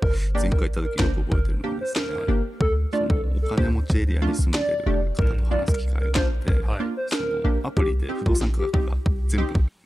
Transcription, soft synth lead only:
0, 0, Header, 1, 2, 480
1, 0, Start_track
1, 0, Tempo, 645161
1, 19, Time_signature, 4, 2, 24, 8
1, 7213, End_track
2, 0, Start_track
2, 0, Title_t, "Soft synth lead"
2, 0, Program_c, 0, 80
2, 18, Note_on_c, 0, 70, 97
2, 108, Note_off_c, 0, 70, 0
2, 258, Note_on_c, 0, 74, 80
2, 348, Note_off_c, 0, 74, 0
2, 385, Note_on_c, 0, 70, 69
2, 465, Note_off_c, 0, 70, 0
2, 626, Note_on_c, 0, 70, 77
2, 706, Note_off_c, 0, 70, 0
2, 739, Note_on_c, 0, 72, 78
2, 829, Note_off_c, 0, 72, 0
2, 979, Note_on_c, 0, 70, 78
2, 1069, Note_off_c, 0, 70, 0
2, 1346, Note_on_c, 0, 72, 77
2, 1426, Note_off_c, 0, 72, 0
2, 1460, Note_on_c, 0, 70, 89
2, 1804, Note_off_c, 0, 70, 0
2, 1939, Note_on_c, 0, 69, 110
2, 2029, Note_off_c, 0, 69, 0
2, 2179, Note_on_c, 0, 74, 87
2, 2269, Note_off_c, 0, 74, 0
2, 2307, Note_on_c, 0, 69, 72
2, 2386, Note_off_c, 0, 69, 0
2, 2546, Note_on_c, 0, 69, 83
2, 2626, Note_off_c, 0, 69, 0
2, 2659, Note_on_c, 0, 72, 82
2, 2748, Note_off_c, 0, 72, 0
2, 3379, Note_on_c, 0, 74, 91
2, 3724, Note_off_c, 0, 74, 0
2, 3859, Note_on_c, 0, 70, 99
2, 3949, Note_off_c, 0, 70, 0
2, 4099, Note_on_c, 0, 74, 77
2, 4188, Note_off_c, 0, 74, 0
2, 4226, Note_on_c, 0, 70, 72
2, 4306, Note_off_c, 0, 70, 0
2, 4466, Note_on_c, 0, 70, 75
2, 4546, Note_off_c, 0, 70, 0
2, 4579, Note_on_c, 0, 72, 82
2, 4669, Note_off_c, 0, 72, 0
2, 4819, Note_on_c, 0, 70, 78
2, 4909, Note_off_c, 0, 70, 0
2, 5186, Note_on_c, 0, 72, 76
2, 5266, Note_off_c, 0, 72, 0
2, 5299, Note_on_c, 0, 70, 91
2, 5644, Note_off_c, 0, 70, 0
2, 5778, Note_on_c, 0, 67, 117
2, 5868, Note_off_c, 0, 67, 0
2, 6019, Note_on_c, 0, 67, 82
2, 6108, Note_off_c, 0, 67, 0
2, 6146, Note_on_c, 0, 65, 75
2, 6225, Note_off_c, 0, 65, 0
2, 6386, Note_on_c, 0, 67, 81
2, 6466, Note_off_c, 0, 67, 0
2, 6499, Note_on_c, 0, 67, 85
2, 6589, Note_off_c, 0, 67, 0
2, 7213, End_track
0, 0, End_of_file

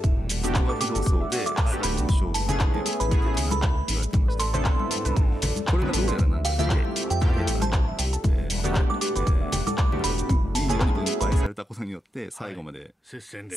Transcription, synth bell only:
0, 0, Header, 1, 2, 480
1, 0, Start_track
1, 0, Tempo, 512821
1, 35, Time_signature, 4, 2, 24, 8
1, 10730, End_track
2, 0, Start_track
2, 0, Title_t, "Synth bell"
2, 0, Program_c, 0, 98
2, 648, Note_on_c, 0, 86, 89
2, 733, Note_off_c, 0, 86, 0
2, 755, Note_on_c, 0, 86, 92
2, 1235, Note_off_c, 0, 86, 0
2, 1367, Note_on_c, 0, 86, 90
2, 1466, Note_off_c, 0, 86, 0
2, 1715, Note_on_c, 0, 83, 92
2, 2008, Note_off_c, 0, 83, 0
2, 2193, Note_on_c, 0, 81, 96
2, 2301, Note_off_c, 0, 81, 0
2, 2327, Note_on_c, 0, 81, 89
2, 2426, Note_off_c, 0, 81, 0
2, 2808, Note_on_c, 0, 83, 94
2, 2906, Note_off_c, 0, 83, 0
2, 3288, Note_on_c, 0, 83, 91
2, 3688, Note_off_c, 0, 83, 0
2, 4113, Note_on_c, 0, 84, 97
2, 4221, Note_off_c, 0, 84, 0
2, 4247, Note_on_c, 0, 84, 92
2, 4914, Note_off_c, 0, 84, 0
2, 6035, Note_on_c, 0, 77, 96
2, 6142, Note_off_c, 0, 77, 0
2, 6169, Note_on_c, 0, 77, 89
2, 6266, Note_off_c, 0, 77, 0
2, 6649, Note_on_c, 0, 79, 95
2, 6746, Note_off_c, 0, 79, 0
2, 7129, Note_on_c, 0, 81, 91
2, 7226, Note_off_c, 0, 81, 0
2, 8328, Note_on_c, 0, 86, 91
2, 8414, Note_off_c, 0, 86, 0
2, 8435, Note_on_c, 0, 86, 94
2, 8915, Note_off_c, 0, 86, 0
2, 9049, Note_on_c, 0, 86, 94
2, 9146, Note_off_c, 0, 86, 0
2, 9395, Note_on_c, 0, 83, 95
2, 9689, Note_off_c, 0, 83, 0
2, 9875, Note_on_c, 0, 81, 98
2, 9982, Note_off_c, 0, 81, 0
2, 10010, Note_on_c, 0, 81, 92
2, 10107, Note_off_c, 0, 81, 0
2, 10488, Note_on_c, 0, 83, 93
2, 10586, Note_off_c, 0, 83, 0
2, 10730, End_track
0, 0, End_of_file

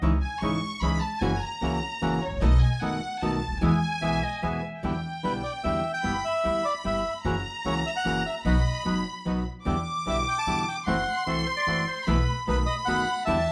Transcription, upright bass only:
0, 0, Header, 1, 2, 480
1, 0, Start_track
1, 0, Key_signature, 4, "major"
1, 0, Tempo, 401606
1, 22, Time_signature, 3, 2, 24, 8
1, 5775, Key_signature, 1, "minor"
1, 16148, End_track
2, 0, Start_track
2, 0, Title_t, "Upright bass"
2, 0, Program_c, 0, 32
2, 20, Note_on_c, 0, 37, 85
2, 223, Note_off_c, 0, 37, 0
2, 494, Note_on_c, 0, 32, 57
2, 699, Note_off_c, 0, 32, 0
2, 969, Note_on_c, 0, 37, 58
2, 1176, Note_off_c, 0, 37, 0
2, 1448, Note_on_c, 0, 30, 88
2, 1654, Note_off_c, 0, 30, 0
2, 1931, Note_on_c, 0, 37, 56
2, 2135, Note_off_c, 0, 37, 0
2, 2413, Note_on_c, 0, 30, 64
2, 2615, Note_off_c, 0, 30, 0
2, 2713, Note_on_c, 0, 32, 53
2, 2768, Note_off_c, 0, 32, 0
2, 2776, Note_on_c, 0, 33, 67
2, 2823, Note_off_c, 0, 33, 0
2, 2830, Note_on_c, 0, 34, 78
2, 2884, Note_off_c, 0, 34, 0
2, 2891, Note_on_c, 0, 35, 102
2, 3093, Note_off_c, 0, 35, 0
2, 3367, Note_on_c, 0, 30, 60
2, 3570, Note_off_c, 0, 30, 0
2, 3851, Note_on_c, 0, 35, 61
2, 4052, Note_off_c, 0, 35, 0
2, 4150, Note_on_c, 0, 37, 50
2, 4207, Note_off_c, 0, 37, 0
2, 4214, Note_on_c, 0, 38, 63
2, 4261, Note_off_c, 0, 38, 0
2, 4269, Note_on_c, 0, 39, 77
2, 4324, Note_off_c, 0, 39, 0
2, 4331, Note_on_c, 0, 40, 93
2, 4532, Note_off_c, 0, 40, 0
2, 4810, Note_on_c, 0, 35, 55
2, 5012, Note_off_c, 0, 35, 0
2, 5299, Note_on_c, 0, 40, 65
2, 5498, Note_off_c, 0, 40, 0
2, 5781, Note_on_c, 0, 40, 78
2, 5980, Note_off_c, 0, 40, 0
2, 6266, Note_on_c, 0, 35, 52
2, 6463, Note_off_c, 0, 35, 0
2, 6749, Note_on_c, 0, 40, 54
2, 6945, Note_off_c, 0, 40, 0
2, 7225, Note_on_c, 0, 31, 74
2, 7423, Note_off_c, 0, 31, 0
2, 7707, Note_on_c, 0, 38, 55
2, 7905, Note_off_c, 0, 38, 0
2, 8182, Note_on_c, 0, 31, 54
2, 8382, Note_off_c, 0, 31, 0
2, 8661, Note_on_c, 0, 30, 87
2, 8861, Note_off_c, 0, 30, 0
2, 9141, Note_on_c, 0, 37, 55
2, 9341, Note_off_c, 0, 37, 0
2, 9624, Note_on_c, 0, 30, 54
2, 9823, Note_off_c, 0, 30, 0
2, 10098, Note_on_c, 0, 35, 88
2, 10299, Note_off_c, 0, 35, 0
2, 10581, Note_on_c, 0, 30, 52
2, 10782, Note_off_c, 0, 30, 0
2, 11066, Note_on_c, 0, 35, 50
2, 11265, Note_off_c, 0, 35, 0
2, 11550, Note_on_c, 0, 40, 80
2, 11749, Note_off_c, 0, 40, 0
2, 12031, Note_on_c, 0, 35, 51
2, 12230, Note_off_c, 0, 35, 0
2, 12509, Note_on_c, 0, 40, 58
2, 12709, Note_off_c, 0, 40, 0
2, 12990, Note_on_c, 0, 30, 83
2, 13189, Note_off_c, 0, 30, 0
2, 13468, Note_on_c, 0, 36, 55
2, 13668, Note_off_c, 0, 36, 0
2, 13948, Note_on_c, 0, 30, 56
2, 14148, Note_off_c, 0, 30, 0
2, 14430, Note_on_c, 0, 35, 83
2, 14629, Note_off_c, 0, 35, 0
2, 14913, Note_on_c, 0, 35, 57
2, 15110, Note_off_c, 0, 35, 0
2, 15387, Note_on_c, 0, 30, 62
2, 15587, Note_off_c, 0, 30, 0
2, 15867, Note_on_c, 0, 40, 82
2, 16068, Note_off_c, 0, 40, 0
2, 16148, End_track
0, 0, End_of_file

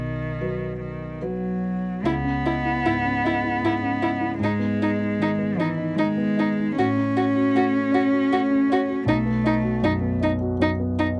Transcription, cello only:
0, 0, Header, 1, 2, 480
1, 0, Start_track
1, 0, Key_signature, 4, "minor"
1, 0, Tempo, 813008
1, 1206, Time_signature, 3, 2, 24, 8
1, 1675, Tempo, 783290
1, 4555, Tempo, 766284
1, 6845, End_track
2, 0, Start_track
2, 0, Title_t, "Cello"
2, 0, Program_c, 0, 42
2, 0, Note_on_c, 0, 51, 54
2, 468, Note_off_c, 0, 51, 0
2, 472, Note_on_c, 0, 51, 42
2, 723, Note_on_c, 0, 54, 52
2, 732, Note_off_c, 0, 51, 0
2, 1216, Note_on_c, 0, 59, 76
2, 1225, Note_off_c, 0, 54, 0
2, 2619, Note_off_c, 0, 59, 0
2, 2623, Note_on_c, 0, 56, 80
2, 3355, Note_on_c, 0, 52, 64
2, 3364, Note_off_c, 0, 56, 0
2, 3585, Note_on_c, 0, 56, 79
2, 3594, Note_off_c, 0, 52, 0
2, 4073, Note_off_c, 0, 56, 0
2, 4077, Note_on_c, 0, 61, 94
2, 5496, Note_off_c, 0, 61, 0
2, 5518, Note_on_c, 0, 57, 87
2, 6221, Note_off_c, 0, 57, 0
2, 6845, End_track
0, 0, End_of_file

